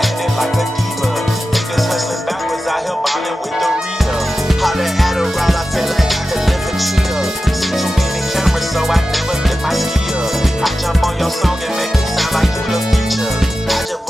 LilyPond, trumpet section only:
\new Staff \with { instrumentName = "Trumpet section" } { \time 4/4 \key fis \dorian \tempo 4 = 121 r1 | r2. cis''8 dis''8 | cis''8 b'4 a'4 cis''4 b'8 | a'8 fis'8 gis'2 cis''8 dis''8 |
cis''8 b'4 gis'4 b'8 cis''16 cis''16 e''8~ | e''2~ e''8 r8 cis''8 dis''8 | cis''8 b'4 a'4 cis''4 b'8 | }